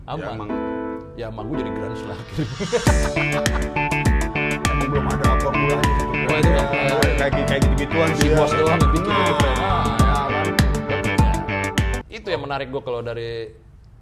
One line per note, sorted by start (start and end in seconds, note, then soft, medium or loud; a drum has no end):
0.49 0.91 A3 medium
0.49 0.91 C4 medium
0.49 0.92 E4 medium
0.49 0.92 B4 medium
1.38 1.45 E4 soft
1.38 1.46 G4 medium
1.54 2.09 A3 medium
1.54 2.09 C4 medium
1.54 2.09 E4 medium
1.54 2.09 B4 medium
1.68 reverse cymbal medium
2.87 3.06 D2 loud
2.87 7.58 D3 medium
2.87 3.08 A3 medium
2.87 7.58 A3 medium
2.87 2.97 D4 medium
2.87 3.08 D4 medium
2.87 7.58 F#4 medium
2.87 3.08 F#4 medium
2.87 3.08 D5 loud
2.87 kick loud
2.87 closed hi-hat medium
2.87 crash medium
3.02 muted clean electric guitar stroke soft
3.02 closed hi-hat soft
3.16 3.36 D3 medium
3.16 3.27 E4 medium
3.32 3.80 A3 medium
3.32 3.80 D4 medium
3.32 3.80 F#4 medium
3.32 3.80 D5 loud
3.32 closed hi-hat medium
3.46 3.66 D2 medium
3.46 finger snap loud
3.46 kick loud
3.46 closed hi-hat medium
3.62 3.71 D4 medium
3.62 closed hi-hat soft
3.76 3.86 D3 medium
3.76 4.68 A5 medium
3.76 muted clean electric guitar stroke soft
3.91 4.01 D3 medium
3.91 4.01 E4 medium
3.91 closed hi-hat medium
4.05 4.25 D2 loud
4.05 kick loud
4.05 closed hi-hat medium
4.21 4.31 E4 medium
4.21 closed hi-hat medium
4.35 4.54 D3 loud
4.35 4.77 A3 medium
4.35 4.78 D4 medium
4.35 4.78 F#4 medium
4.35 4.78 D5 medium
4.35 muted clean electric guitar stroke soft
4.51 4.60 D4 medium
4.51 closed hi-hat medium
4.65 4.84 D3 loud
4.65 5.23 D6 loud
4.65 finger snap loud
4.65 kick loud
4.65 closed hi-hat medium
4.81 4.90 B3 medium
4.81 closed hi-hat medium
4.95 5.14 C#2 medium
4.95 muted clean electric guitar stroke soft
5.10 5.19 A3 medium
5.10 closed hi-hat medium
5.24 5.44 D2 loud
5.24 5.46 A3 medium
5.24 5.46 D4 medium
5.24 5.35 D4 medium
5.24 5.46 F#4 medium
5.24 5.46 D5 medium
5.24 5.55 D6 loud
5.24 kick loud
5.24 closed hi-hat medium
5.40 muted clean electric guitar stroke soft
5.40 closed hi-hat soft
5.54 5.73 D3 medium
5.54 5.64 E4 medium
5.54 5.85 C6 medium
5.69 6.25 A3 medium
5.69 6.25 D4 medium
5.69 6.25 F#4 medium
5.69 6.25 D5 medium
5.69 closed hi-hat medium
5.83 6.03 D2 loud
5.83 6.45 B5 medium
5.83 finger snap loud
5.83 kick loud
5.83 closed hi-hat medium
6.00 6.09 D4 medium
6.00 closed hi-hat medium
6.13 6.24 D3 loud
6.13 muted clean electric guitar stroke soft
6.29 6.38 D3 medium
6.29 6.39 E4 medium
6.29 closed hi-hat soft
6.43 6.63 D2 loud
6.43 7.28 A5 medium
6.43 kick loud
6.43 closed hi-hat medium
6.59 6.68 E4 medium
6.59 closed hi-hat medium
6.73 6.92 D3 medium
6.73 muted clean electric guitar stroke soft
6.89 6.98 D4 medium
6.89 closed hi-hat medium
7.03 7.22 D3 loud
7.03 finger snap loud
7.03 kick loud
7.03 closed hi-hat medium
7.18 7.27 B3 medium
7.18 closed hi-hat medium
7.32 7.51 F#1 loud
7.32 7.47 A3 medium
7.32 7.47 D4 medium
7.32 7.47 F#4 medium
7.32 7.47 E5 loud
7.32 muted clean electric guitar stroke soft
7.48 7.57 A3 medium
7.48 closed hi-hat medium
7.62 7.81 G1 loud
7.62 12.01 G3 medium
7.62 7.72 G3 medium
7.62 7.83 A3 medium
7.62 12.01 D4 medium
7.62 7.83 D4 medium
7.62 7.83 G4 medium
7.62 12.01 A4 medium
7.62 7.84 D5 loud
7.62 kick loud
7.62 closed hi-hat medium
7.78 muted clean electric guitar stroke soft
7.78 closed hi-hat soft
7.91 8.11 G2 loud
7.91 8.02 E4 medium
8.07 8.55 A3 medium
8.07 8.55 D4 medium
8.07 8.55 G4 medium
8.07 8.55 D5 loud
8.07 closed hi-hat medium
8.21 8.41 G1 loud
8.21 finger snap loud
8.21 kick loud
8.21 closed hi-hat medium
8.37 8.46 D4 medium
8.37 closed hi-hat medium
8.51 8.61 G2 loud
8.51 8.82 E6 loud
8.51 muted clean electric guitar stroke soft
8.67 8.76 G2 loud
8.67 8.76 E4 medium
8.67 closed hi-hat medium
8.80 9.00 G1 loud
8.80 9.08 D6 loud
8.80 kick loud
8.80 closed hi-hat medium
8.96 9.06 E4 medium
8.96 closed hi-hat medium
9.10 9.30 G2 medium
9.10 9.53 A3 medium
9.10 9.53 D4 medium
9.10 9.53 G4 medium
9.10 9.53 D5 medium
9.10 9.72 C6 loud
9.10 muted clean electric guitar stroke soft
9.26 9.35 D4 medium
9.26 closed hi-hat medium
9.40 9.71 G2 loud
9.40 finger snap loud
9.40 kick loud
9.40 closed hi-hat medium
9.56 9.65 B3 medium
9.56 closed hi-hat medium
9.70 9.89 F#1 medium
9.70 9.99 D6 loud
9.70 muted clean electric guitar stroke soft
9.85 9.95 A3 medium
9.85 closed hi-hat soft
9.99 10.19 G1 loud
9.99 10.10 G3 medium
9.99 10.21 A3 medium
9.99 10.21 D4 medium
9.99 10.21 G4 medium
9.99 10.21 D5 medium
9.99 11.22 D6 loud
9.99 kick loud
9.99 closed hi-hat medium
10.15 muted clean electric guitar stroke soft
10.15 closed hi-hat soft
10.29 10.49 G2 loud
10.29 10.39 B3 medium
10.45 11.00 A3 medium
10.45 11.00 D4 medium
10.45 11.00 G4 medium
10.45 11.00 D5 medium
10.45 closed hi-hat medium
10.59 10.78 G1 medium
10.59 finger snap loud
10.59 kick loud
10.59 closed hi-hat medium
10.75 10.84 A3 medium
10.75 closed hi-hat medium
10.89 10.99 G2 loud
10.89 muted clean electric guitar stroke soft
11.04 11.14 G2 loud
11.04 11.13 D4 medium
11.04 closed hi-hat medium
11.18 11.38 G1 loud
11.18 12.01 A5 medium
11.18 kick loud
11.18 closed hi-hat medium
11.34 11.43 E4 medium
11.34 closed hi-hat medium
11.48 11.67 G2 medium
11.48 muted clean electric guitar stroke soft
11.64 11.73 D4 medium
11.64 closed hi-hat medium
11.78 11.97 G2 loud
11.78 finger snap loud
11.78 kick loud
11.78 closed hi-hat medium
11.93 12.01 B3 medium
11.93 closed hi-hat medium